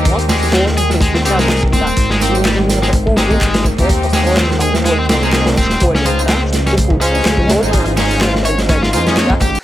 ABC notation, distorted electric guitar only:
X:1
M:4/4
L:1/16
Q:"Swing 16ths" 1/4=125
K:Ab
V:1 name="Distorted electric guitar"
z2 A,2 C z A z A, C C A, A z C2- | C A, C z G, z2 A, z2 A,4 z2 | z2 A,2 C z A z A, C C A, A z C2 | z D F z C z2 D z2 D4 z2 |
z2 D2 F z d z D F F D d z G2 |]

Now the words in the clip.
Мозг должен переключаться всегда. И именно по такому принципу, например, построены там уроки в школе, да, что ты поучился, Перемена. ты должен отдохнуть, да, обязательно, чтобы у тебя